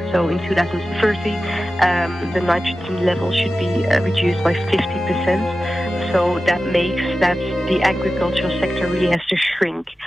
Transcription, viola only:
Already playing: G#3
0.12 F3
0.37 C3
0.61 F3
0.86 G#3
1.11 C4
1.34 G#3
1.58 F3
1.81 C3
2.06 F3
2.31 G#3
2.54 C4
2.78 E3
3.03 G3
3.27 A#3
3.52 E4
3.76 A#3
4.00 G3
4.23 E3
4.46 G3
4.69 F3
4.93 G#3
5.15 C4
5.39 F4
5.64 C4
5.86 G#3
6.10 F3
6.33 G#3
6.56 G3
6.79 C4
7.03 D#4
7.26 G4
7.50 D#4
7.72 C4
7.95 G3
8.18 C4
8.41 D#4
8.63 G4
8.85 D#4
9.08 C4

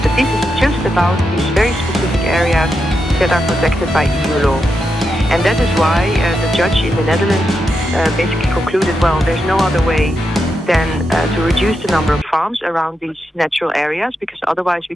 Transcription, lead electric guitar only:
0.03 A5
0.23 A5
2.14 E5
2.33 G#5
2.91 F#5
3.30 E5
3.88 E5
4.81 G#5
5.00 F#5
5.40 E5
5.86 D5
5.98 G#5
6.15 F#5
6.34 E5

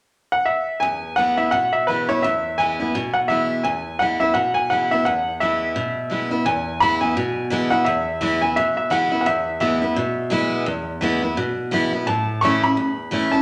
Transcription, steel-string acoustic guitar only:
0.82 E2
1.17 E3 G#3 B3 E4
1.37 B3 E4
1.52 B2
1.88 E3 G#3 B3 E4
2.09 B3 E4
2.24 E2
2.59 E3 G#3 B3 E4
2.80 B3 E4
2.95 B2
3.29 E3 G#3 B3 E4
3.65 E2
4.00 E3 G#3 B3 E4
4.20 B3 E4
4.35 B2
4.70 E3 G#3 B3 E4
4.91 B3 E4
5.06 E2
5.41 E3 G#3 B3 E4
5.76 B2
6.10 E3 G#3 B3 E4
6.31 B3 E4
6.46 E2
6.80 E3 G#3 B3 E4
7.01 B3 E4
7.17 B2
7.50 E3 G#3 B3 E4
7.71 B3 E4
7.86 E2
8.21 E3 G#3 B3 E4
8.42 B3 E4
8.57 B2
8.90 E3 G#3 B3 E4
9.12 B3 E4
9.26 E2
9.60 E3 G#3 B3 E4
9.82 B3 E4
9.96 B2
10.30 E3 G#3 B3 E4
10.66 E2
11.01 E3 G#3 B3 E4
11.22 B3 E4
11.37 B2
11.71 E3 G#3 B3 E4
11.93 B3 E4
12.07 A2
12.42 E3 A3 C#4 E4
12.63 C#4 E4
12.77 E2
13.11 E3 A3 C#4 E4
13.32 C#4 E4

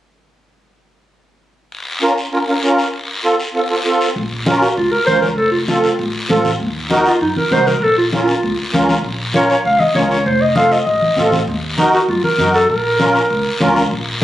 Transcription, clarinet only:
4.61 F#4
4.77 F4
4.91 A#4
5.07 C5
5.22 A#4
5.37 A4
5.52 F4
5.68 F4
7.06 F4
7.22 D#4
7.37 A#4
7.52 C5
7.67 A#4
7.83 A4
7.98 F4
8.13 F4
9.35 C#5
9.50 C#5
9.65 F5
9.80 D#5
9.95 C#5
10.10 C#5
10.26 C5
10.41 D#5
10.57 F5
10.72 D#5
10.86 D#5
11.94 F#4
12.09 F4
12.24 A#4
12.54 A4
12.69 A#4

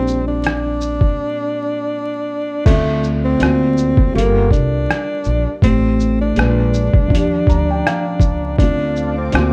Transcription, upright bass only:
Already playing: A#1
2.66 D2
3.41 D2
3.98 D2
4.15 G1
4.51 C2
5.26 A#1
5.63 A1
6.37 A#1
6.94 B1
7.11 D#2
7.48 D2
8.20 C#2
8.59 D2
9.34 D2

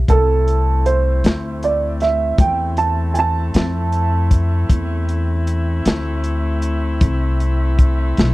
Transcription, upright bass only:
0.09 C2
1.24 D2
2.38 E2
3.55 F2
4.70 E2
5.86 D2
7.02 C2
8.18 B1

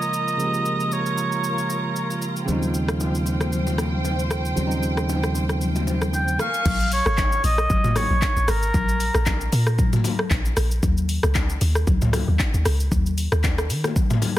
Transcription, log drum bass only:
6.66 A#1
7.06 G#1
7.44 A#1
7.70 G#1
8.10 A#1
8.36 A#1
8.48 G#1
8.74 A#1
9.15 A#1
9.53 A#2
10.31 A#1
10.57 A#1
10.83 D#2
11.24 C#2
11.61 D#2
11.87 C#2
12.28 D#2
12.54 D#2
12.66 C#2
12.92 D#2
13.32 D#2
13.70 D#3

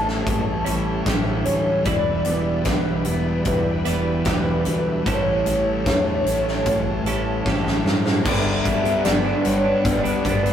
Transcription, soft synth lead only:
Already playing: A5
1.45 C#5
1.85 D5
2.65 B4
3.47 B4
5.09 C#5
8.28 E5
9.04 D5
9.47 C#5
9.85 D5

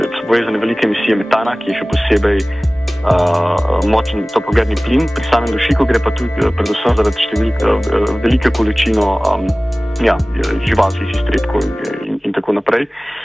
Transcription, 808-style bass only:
1.93 C2
2.64 C2
3.11 G2
3.58 C2
4.52 C2
5.71 C2
6.42 E2
6.89 C2
7.36 C2
8.30 C2
9.49 A#1
10.19 A#1
10.67 F2
11.14 A#1

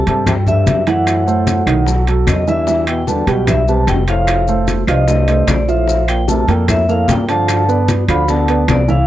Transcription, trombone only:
0.07 C3
0.27 C3
0.48 G2
0.87 A2
2.27 F#2
2.48 G2
2.88 B2
3.08 D3
3.28 B2
3.48 G2
3.68 C3
3.88 B2
4.08 A2
4.88 G2
5.07 G2
5.48 F2
5.67 A2
6.08 A#2
6.28 C3
6.48 A#2
6.68 A2
6.89 A2
7.09 A#2
7.28 D3
8.08 D3
8.28 D3
8.68 F2
8.88 A2

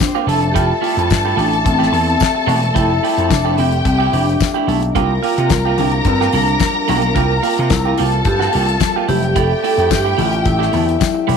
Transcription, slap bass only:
0.27 F1
0.97 F2
1.11 G2
1.37 A1
1.66 A1
1.92 E2
2.47 E1
2.76 F1
3.18 F2
3.31 F1
3.58 F1
3.85 C2
4.13 F1
4.67 B1
4.96 C2
5.38 C3
5.50 C2
5.78 C2
6.05 G2
6.33 C2
6.89 B1
7.16 C2
7.59 C3
7.70 C2
8.00 C2
8.25 G2
8.55 C2
9.08 F1
9.78 F2
9.91 G2
10.18 A1
10.45 A1
10.73 E2
11.29 E1

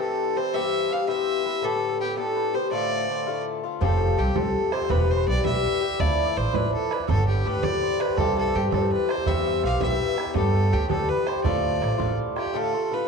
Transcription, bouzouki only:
0.00 G2 E3 C4 G4
0.36 E3 C4 G4
0.54 G2 E3 B3 G4
0.90 G2 E3 B3 G4
1.07 G2 E3 B3 G4
1.44 E3 B3 G4
1.62 A2 D3 B3 G4
1.99 A2 D3 B3 G4
2.17 A2 D3 B3 G4
2.53 D3 B3 G4
2.71 A2 D3 A3 F4
3.09 A2 D3 A3 F4
3.27 A2 D3 A3 F4
3.64 D3 A3 F4
3.81 A2 F3 C4 G4
4.17 A2 F3 C4 G4
4.36 A2 F3 C4 G4
4.72 F3 C4 G4
4.89 G2 E3 B3 G4
5.26 G2 E3 B3 G4
5.44 G2 E3 B3 G4
5.81 E3 B3 G4
5.99 A2 F3 D4 E4
6.36 A2 F3 D4 E4
6.54 A2 F3 D4 E4
6.90 F3 D4 E4
7.08 A2 D3 B3 G4
7.44 A2 D3 B3 G4
7.63 A2 D3 B3 G4
8.00 D3 B3 G4
8.18 G2 E3 C4 G4
8.54 G2 E3 C4 G4
8.72 G2 E3 C4 G4
9.07 E3 C4 G4
9.26 G2 E3 B3 G4
9.63 G2 E3 B3 G4
9.81 G2 E3 B3 G4
10.17 E3 B3 G4
10.34 A2 D3 B3 G4
10.72 A2 D3 B3 G4
10.89 A2 D3 B3 G4
11.27 D3 B3 G4
11.44 A2 D3 A3 F4
11.81 A2 D3 A3 F4
11.98 A2 D3 A3 F4
12.36 D3 A3 F4
12.54 A2 D3 A3 F4
12.74 D3 A3 F4
12.91 A2 D3 A3 F4

